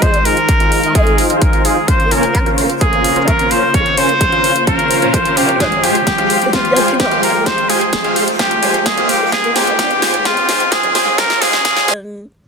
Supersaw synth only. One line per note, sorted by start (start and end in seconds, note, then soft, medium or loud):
0.02 0.14 D#4 medium
0.02 0.14 F4 medium
0.02 0.14 G#4 medium
0.02 0.14 C5 medium
0.02 0.14 F5 loud
0.25 0.38 D#4 medium
0.25 0.38 F4 medium
0.25 0.38 G#4 medium
0.25 0.38 C5 medium
0.25 0.38 A#5 loud
0.60 0.80 D#4 medium
0.60 0.80 F4 medium
0.60 0.80 G#4 medium
0.60 0.80 C5 medium
0.60 0.80 F5 medium
0.95 1.27 D#4 medium
0.95 1.27 F4 medium
0.95 1.27 G#4 medium
0.95 1.27 C5 medium
0.95 1.27 F5 loud
1.30 1.62 D#4 medium
1.30 1.62 F4 medium
1.30 1.62 G#4 medium
1.30 1.62 C5 medium
1.30 1.62 F5 medium
1.65 1.77 D#4 medium
1.65 1.77 F4 medium
1.65 1.77 G#4 medium
1.65 1.77 C5 medium
1.65 1.77 F5 loud
1.88 2.00 C#4 medium
1.88 2.00 F4 medium
1.88 2.00 A#4 medium
1.88 2.00 C5 medium
1.88 2.00 F5 loud
2.11 2.24 C#4 medium
2.11 2.24 F4 medium
2.11 2.24 A#4 medium
2.11 2.24 C5 medium
2.11 2.24 G#5 loud
2.46 2.66 C#4 medium
2.46 2.66 F4 medium
2.46 2.66 A#4 medium
2.46 2.66 C5 medium
2.46 2.66 F5 medium
2.81 3.13 C#4 medium
2.81 3.13 F4 medium
2.81 3.13 A#4 medium
2.81 3.13 C5 medium
2.81 3.13 F5 loud
3.16 3.48 C#4 medium
3.16 3.48 F4 medium
3.16 3.48 A#4 medium
3.16 3.48 C5 medium
3.16 3.48 F5 medium
3.51 3.63 C#4 medium
3.51 3.63 F4 medium
3.51 3.63 A#4 medium
3.51 3.63 C5 medium
3.51 3.63 F5 loud
3.74 3.86 C#4 loud
3.74 3.86 F4 medium
3.74 3.86 A#4 medium
3.74 3.86 C5 medium
3.74 3.86 F5 loud
3.97 4.10 C#4 medium
3.97 4.10 F4 medium
3.97 4.10 A#4 medium
3.97 4.10 C5 medium
3.97 4.10 G#5 loud
4.32 4.52 C#4 medium
4.32 4.52 F4 medium
4.32 4.52 A#4 medium
4.32 4.52 C5 medium
4.32 4.52 F5 medium
4.67 4.99 C#4 loud
4.67 4.99 F4 medium
4.67 4.99 A#4 medium
4.67 4.99 C5 medium
4.67 4.99 F5 loud
5.02 5.34 C#4 medium
5.02 5.34 F4 medium
5.02 5.34 A#4 medium
5.02 5.34 C5 medium
5.02 5.34 F5 medium
5.37 5.49 C#4 medium
5.37 5.49 F4 medium
5.37 5.49 A#4 medium
5.37 5.49 C5 medium
5.37 5.49 F5 loud
5.60 5.72 G#3 medium
5.60 5.72 F4 medium
5.60 5.72 G4 medium
5.60 5.72 C5 medium
5.60 5.72 F5 loud
5.83 5.96 G#3 medium
5.83 5.96 F4 medium
5.83 5.96 G4 medium
5.83 5.96 C5 medium
5.83 5.96 G#5 medium
6.18 6.38 G#3 medium
6.18 6.38 F4 medium
6.18 6.38 G4 medium
6.18 6.38 C5 medium
6.18 6.38 F5 medium
6.53 6.65 G#3 medium
6.53 6.65 F4 medium
6.53 6.65 G4 medium
6.53 6.65 C5 medium
6.53 6.65 F5 loud
6.76 6.89 G#3 medium
6.76 6.89 F4 medium
6.76 6.89 G4 medium
6.76 6.89 C5 medium
6.76 6.89 G#5 medium
7.11 7.31 G#3 medium
7.11 7.31 F4 medium
7.11 7.31 G4 medium
7.11 7.31 C5 medium
7.11 7.31 F5 medium
7.46 7.58 G#3 medium
7.46 7.58 F4 medium
7.46 7.58 G4 medium
7.46 7.58 C5 medium
7.46 7.58 F5 loud
7.70 7.82 G#3 medium
7.70 7.82 F4 medium
7.70 7.82 G4 medium
7.70 7.82 C5 medium
7.70 7.82 G#5 loud
8.04 8.24 G#3 medium
8.04 8.24 F4 medium
8.04 8.24 G4 medium
8.04 8.24 C5 medium
8.04 8.24 F5 medium
8.39 8.51 G#3 medium
8.39 8.51 F4 medium
8.39 8.51 G4 medium
8.39 8.51 C5 medium
8.39 8.51 F5 loud
8.63 8.75 G#3 medium
8.63 8.75 F4 medium
8.63 8.75 G4 medium
8.63 8.75 C5 medium
8.63 8.75 G#5 loud
8.97 9.17 G#3 medium
8.97 9.17 F4 medium
8.97 9.17 G4 medium
8.97 9.17 C5 medium
8.97 9.17 F5 medium
9.32 9.44 G#3 loud
9.32 9.44 F4 medium
9.32 9.44 G4 medium
9.32 9.44 C5 medium
9.32 9.44 F5 loud
9.56 9.68 G#3 medium
9.56 9.68 F4 medium
9.56 9.68 G4 medium
9.56 9.68 C5 medium
9.56 9.68 G#5 loud
9.79 9.91 G#3 loud
9.79 9.91 F4 medium
9.79 9.91 G4 medium
9.79 9.91 C5 medium
9.79 9.91 F5 loud
10.02 10.14 G#3 medium
10.02 10.14 F4 medium
10.02 10.14 G4 medium
10.02 10.14 C5 medium
10.02 10.14 G#5 loud
10.25 10.38 G#3 medium
10.25 10.38 F4 medium
10.25 10.37 G4 medium
10.25 10.38 C5 medium
10.25 10.37 F5 loud
10.49 10.61 G#3 medium
10.49 10.61 F4 medium
10.49 10.61 G4 medium
10.49 10.61 C5 medium
10.49 10.61 G#5 loud
10.72 10.84 G#3 loud
10.72 10.84 F4 loud
10.72 10.84 G4 medium
10.72 10.84 C5 medium
10.72 10.84 F5 loud
10.95 11.07 G#3 medium
10.95 11.07 F4 medium
10.95 11.07 G4 medium
10.95 11.07 C5 medium
10.95 11.07 G#5 loud
11.18 11.31 G#3 loud
11.18 11.31 F4 medium
11.18 11.31 G4 medium
11.18 11.31 C5 medium
11.18 11.31 F5 loud
11.42 11.54 G#3 loud
11.42 11.54 F4 loud
11.42 11.54 G4 medium
11.42 11.54 C5 loud
11.42 11.54 F5 loud
11.65 11.77 G#3 loud
11.65 11.77 F4 loud
11.65 11.77 G4 medium
11.65 11.77 C5 medium
11.65 11.77 F5 loud
11.88 11.94 G#3 loud
11.88 11.94 F4 loud
11.88 11.94 G4 loud
11.88 11.94 C5 loud
11.88 11.94 F5 loud